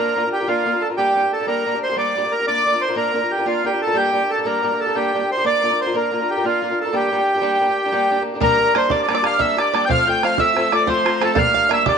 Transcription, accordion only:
0.00 0.29 A#4 medium
0.32 0.48 G4 medium
0.48 0.83 F4 medium
0.81 0.88 A4 medium
0.97 1.32 G4 loud
1.33 1.46 A4 medium
1.48 1.79 A#4 medium
1.83 1.96 C5 medium
1.98 2.32 D5 medium
2.32 2.46 A#4 medium
2.48 2.82 D5 loud
2.81 2.95 C5 medium
2.97 3.32 A#4 medium
3.31 3.46 G4 medium
3.47 3.65 F4 medium
3.66 3.81 G4 medium
3.82 3.97 A4 medium
3.96 4.31 G4 loud
4.30 4.46 A4 medium
4.46 4.81 A#4 medium
4.80 4.96 A4 medium
4.96 5.30 G4 medium
5.31 5.45 C5 medium
5.46 5.80 D5 loud
5.81 5.96 C5 medium
5.97 6.30 A#4 medium
6.30 6.45 G4 medium
6.45 6.79 F4 medium
6.81 6.95 A4 medium
6.95 8.23 G4 medium
8.43 8.77 A#4 loud
8.77 8.92 C5 medium
8.91 9.01 D5 medium
9.02 9.14 D5 medium
9.16 9.26 D5 medium
9.26 9.41 F5 medium
9.40 9.59 E5 medium
9.58 9.73 D5 medium
9.74 9.85 D5 medium
9.85 9.89 G5 medium
9.90 10.09 F5 loud
10.09 10.24 G5 medium
10.25 10.40 F5 medium
10.40 10.74 E5 medium
10.74 10.89 D5 medium
10.88 11.23 C5 medium
11.23 11.38 A4 medium
11.38 11.72 F5 loud
11.73 11.88 E5 medium
11.88 11.97 D5 medium

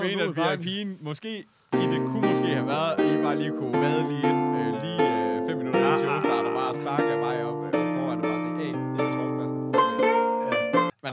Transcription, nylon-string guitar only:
1.72 2.70 C3 medium
1.72 2.04 A#3 soft
1.72 2.05 D#4 soft
1.72 2.05 G4 soft
2.22 2.72 A#3 soft
2.22 2.72 D#4 soft
2.22 2.72 G4 medium
2.72 3.70 G2 medium
2.98 3.69 A#3 medium
2.98 3.69 D#4 medium
2.98 3.69 G4 medium
3.73 4.70 D3 medium
3.73 4.05 C4 soft
3.73 4.05 F4 soft
3.73 4.05 A4 medium
4.23 4.73 C4 soft
4.23 4.73 F4 soft
4.23 4.73 A4 soft
4.73 5.71 A2 medium
4.98 5.69 C4 medium
4.98 5.69 F4 medium
4.98 5.70 A4 medium
5.73 6.71 G3 medium
5.73 6.05 D4 soft
5.73 6.06 F4 soft
5.73 6.06 A#4 medium
6.24 6.94 D4 medium
6.24 6.94 F4 soft
6.24 6.95 A#4 soft
6.74 7.71 D3 medium
6.98 7.69 D4 medium
6.98 7.69 F4 medium
6.98 7.69 A#4 medium
7.73 8.71 F3 medium
7.73 8.19 D#4 soft
7.73 8.19 A4 soft
7.73 8.19 D5 medium
8.23 8.94 D#4 medium
8.23 8.94 A4 medium
8.23 8.94 D5 medium
8.73 9.71 C3 medium
8.98 9.69 D#4 medium
8.98 9.69 A4 soft
8.98 9.70 D5 medium
9.73 10.70 A#3 medium
9.73 9.88 D4 soft
9.73 9.88 A4 medium
9.73 9.88 C5 soft
9.98 10.69 D4 medium
9.98 10.69 C5 medium
10.73 10.90 F3 medium
10.73 10.90 D4 soft
10.73 10.90 A4 soft
10.73 10.90 C5 medium

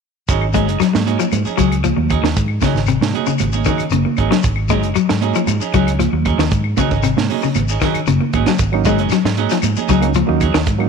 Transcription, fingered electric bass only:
0.29 0.69 G#1 medium
0.69 0.79 F#1 medium
0.95 1.16 G#2 medium
1.32 1.43 G#2 medium
1.46 muted fingered electric bass stroke soft
1.59 1.91 C#2 medium
1.97 2.19 D#2 medium
2.23 2.33 D#2 medium
2.37 2.58 G#2 medium
2.75 2.96 G#1 medium
3.01 3.11 G#2 medium
3.28 muted fingered electric bass stroke soft
3.40 3.61 G#1 medium
3.80 muted fingered electric bass stroke soft
3.92 4.03 F#1 medium
4.18 4.29 G#1 medium
4.44 4.84 G#1 medium
4.84 4.94 F#1 medium
5.10 5.31 G#2 medium
5.47 5.59 G#2 medium
5.61 muted fingered electric bass stroke soft
5.74 6.06 C#2 medium
6.13 6.34 D#2 medium
6.38 6.49 D#2 medium
6.52 6.73 G#2 medium
6.92 7.13 G#1 medium
7.17 7.28 G#2 medium
7.44 muted fingered electric bass stroke soft
7.55 7.77 G#1 medium
7.95 muted fingered electric bass stroke soft
8.07 8.18 F#1 loud
8.34 8.45 G#1 medium
8.59 8.99 G#1 medium
8.99 9.09 F#1 medium
9.25 9.46 G#2 medium
9.63 9.74 G#2 medium
9.76 muted fingered electric bass stroke soft
9.89 10.21 C#2 medium
10.29 10.50 D#2 medium
10.54 10.65 D#2 medium
10.67 10.88 G#2 medium

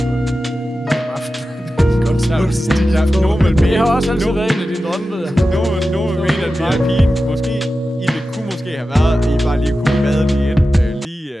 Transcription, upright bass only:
0.00 0.31 B1 medium
1.79 2.55 A#1 loud
2.70 3.30 C#2 medium
3.41 3.56 C#2 medium
3.59 4.34 F#1 medium
5.38 6.68 D#2 loud
6.73 7.48 B1 medium
8.96 9.71 A#1 loud
9.86 10.46 C#2 medium
10.58 10.72 C#2 medium

